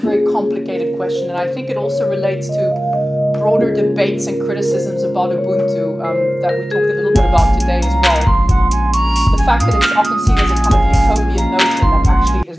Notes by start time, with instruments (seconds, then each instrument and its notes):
0.03 analog synth pad C#3 G#3 F4 A#4, felt piano A#3 C#4 F4 G#4, vibraphone G#4
0.71 vibraphone A#4
0.93 vibraphone A#4
1.16 vibraphone C5
1.82 vibraphone C#5
2.49 vibraphone D#5
2.71 vibraphone F5
2.93 vibraphone D#5
3.38 vibraphone D#5
3.58 felt piano A#3 C#4 F4 G#4, vibraphone G#4
4.27 vibraphone A#4
4.49 vibraphone A#4
4.71 vibraphone C5
5.38 vibraphone C#5
6.05 vibraphone C5
6.49 vibraphone A#4
6.71 vibraphone G#4
7.14 808-style bass A#1, analog synth pad G#3 A#3 C#4 F4, felt piano A#3 F4 G#4 C#5, flute F5, vibraphone G#5, kick, closed hi-hat
7.38 808-style bass A#1, kick, open hi-hat
7.60 flute G#5, closed hi-hat
7.82 808-style bass C2, flute F5, vibraphone A#5, closed hi-hat
8.05 vibraphone A#5, clap, closed hi-hat
8.10 closed hi-hat
8.16 closed hi-hat
8.21 closed hi-hat
8.27 808-style bass A#1, vibraphone C6, kick
8.49 808-style bass A#1, flute F#5, kick, closed hi-hat
8.71 flute G#5, closed hi-hat
8.93 flute A#5, vibraphone C#6, closed hi-hat
9.16 open hi-hat
9.27 808-style bass A#1, kick
9.38 flute G#5, closed hi-hat
9.60 808-style bass A#2, flute F5, vibraphone D#6, closed hi-hat
9.71 808-style bass A#1, closed hi-hat
9.82 vibraphone F6, clap, closed hi-hat
10.05 vibraphone D#6, closed hi-hat
10.27 808-style bass A#1, flute F#5, kick, closed hi-hat
10.38 clap
10.49 flute G#5, vibraphone D#6, closed hi-hat
10.56 closed hi-hat
10.64 closed hi-hat
10.69 808-style bass A#1, felt piano A#3 F4 G#4 C#5, flute F5, vibraphone G#5, kick, closed hi-hat
10.94 808-style bass A#1, kick, open hi-hat
11.16 flute G#5, closed hi-hat
11.38 flute F5, vibraphone A#5, closed hi-hat
11.60 vibraphone A#5, clap, closed hi-hat
11.66 closed hi-hat
11.71 closed hi-hat
11.77 closed hi-hat
11.82 808-style bass A#1, vibraphone C6, kick
12.05 808-style bass A#1, flute F#5, kick, closed hi-hat
12.27 flute G#5, closed hi-hat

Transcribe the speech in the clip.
very complicated question, and I think it also relates to broader debates and criticisms about Ubuntu um, that we talked a little bit about today as well. The fact that it's often seen as a kind of utopian notion that actually is